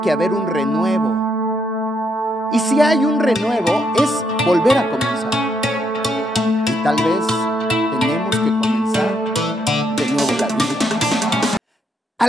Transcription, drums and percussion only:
9.98 snare soft
9.98 closed hi-hat loud
10.08 closed hi-hat soft
10.18 cross-stick soft
10.18 open hi-hat loud
10.29 snare soft
10.29 closed hi-hat soft
10.39 cross-stick medium
10.39 closed hi-hat medium
10.49 closed hi-hat soft
10.60 snare medium
10.60 open hi-hat loud
10.70 cross-stick soft
10.70 closed hi-hat soft
10.80 snare medium
10.80 closed hi-hat loud
10.91 cross-stick medium
10.91 closed hi-hat soft
11.01 open hi-hat loud
11.11 snare soft
11.11 closed hi-hat soft
11.22 cross-stick soft
11.22 closed hi-hat medium
11.32 closed hi-hat soft
11.43 cross-stick medium
11.43 snare medium
11.43 open hi-hat loud
11.53 closed hi-hat soft

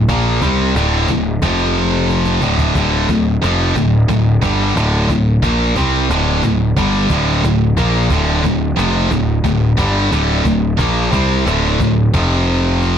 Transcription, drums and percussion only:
0.08 cajon bass loud
0.42 cajon bass loud
0.76 cajon slap loud
1.08 cajon bass medium
1.42 cajon bass loud
2.10 cajon slap medium
2.25 cajon slap medium
2.42 cajon bass medium
2.59 cajon bass medium
2.75 cajon bass loud
3.09 cajon bass medium
3.44 cajon slap loud
3.76 cajon bass medium
4.09 cajon bass medium
4.43 cajon bass loud
4.77 cajon slap loud
5.09 cajon bass medium
5.43 cajon bass loud
5.76 cajon bass loud
6.11 cajon slap loud
6.43 cajon bass medium
6.77 cajon bass loud
7.10 cajon bass loud
7.44 cajon slap loud
7.77 cajon bass loud
8.10 cajon bass medium
8.44 cajon bass medium
8.79 cajon slap loud
9.11 cajon bass medium
9.44 cajon bass medium
9.78 cajon bass loud
10.13 cajon slap loud
10.45 cajon bass medium
10.79 cajon bass loud
11.13 cajon bass loud
11.47 cajon slap loud
11.80 cajon bass medium
12.14 cajon bass loud
12.82 cajon slap medium

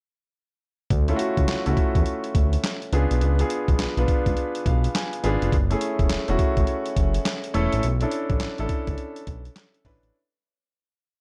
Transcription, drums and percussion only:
0.90 kick loud
0.90 closed hi-hat medium
1.08 closed hi-hat soft
1.19 closed hi-hat medium
1.37 kick medium
1.37 closed hi-hat soft
1.48 snare loud
1.48 clap medium
1.48 closed hi-hat medium
1.66 closed hi-hat soft
1.77 kick medium
1.77 closed hi-hat medium
1.95 kick medium
1.95 closed hi-hat medium
2.06 closed hi-hat medium
2.24 closed hi-hat soft
2.35 kick medium
2.35 closed hi-hat medium
2.53 closed hi-hat medium
2.64 snare loud
2.64 clap loud
2.64 closed hi-hat medium
2.82 closed hi-hat soft
2.93 closed hi-hat medium
3.11 closed hi-hat medium
3.21 closed hi-hat medium
3.39 closed hi-hat medium
3.50 closed hi-hat medium
3.68 kick medium
3.68 closed hi-hat soft
3.79 snare loud
3.79 clap medium
3.79 closed hi-hat medium
3.97 closed hi-hat soft
4.08 kick medium
4.08 closed hi-hat medium
4.26 kick medium
4.26 closed hi-hat soft
4.37 closed hi-hat medium
4.55 closed hi-hat medium
4.66 kick medium
4.66 closed hi-hat medium
4.84 closed hi-hat medium
4.95 snare loud
4.95 clap loud
4.95 closed hi-hat medium
5.13 closed hi-hat soft
5.24 closed hi-hat medium
5.42 closed hi-hat medium
5.52 kick loud
5.52 closed hi-hat medium
5.71 closed hi-hat medium
5.81 closed hi-hat medium
5.99 kick medium
5.99 closed hi-hat soft
6.10 snare loud
6.10 clap medium
6.10 closed hi-hat medium
6.28 closed hi-hat medium
6.39 kick medium
6.39 closed hi-hat medium
6.57 kick medium
6.57 closed hi-hat medium
6.67 closed hi-hat medium
6.86 closed hi-hat soft
6.97 kick medium
6.97 closed hi-hat medium
7.14 closed hi-hat medium
7.25 snare loud
7.25 clap loud
7.25 closed hi-hat medium
7.44 closed hi-hat soft
7.54 closed hi-hat medium
7.72 closed hi-hat medium
7.83 closed hi-hat medium
8.01 closed hi-hat medium
8.11 closed hi-hat medium
8.30 kick medium
8.30 closed hi-hat soft
8.40 snare loud
8.40 clap medium
8.40 closed hi-hat medium
8.58 closed hi-hat soft
8.69 kick medium
8.69 closed hi-hat medium
8.87 kick medium
8.87 closed hi-hat medium
8.98 closed hi-hat medium
9.16 closed hi-hat soft
9.27 kick medium
9.27 closed hi-hat medium
9.45 closed hi-hat medium
9.56 snare loud
9.56 clap loud
9.56 closed hi-hat medium
9.74 closed hi-hat soft
9.85 kick medium
9.85 open hi-hat medium
10.03 closed hi-hat medium

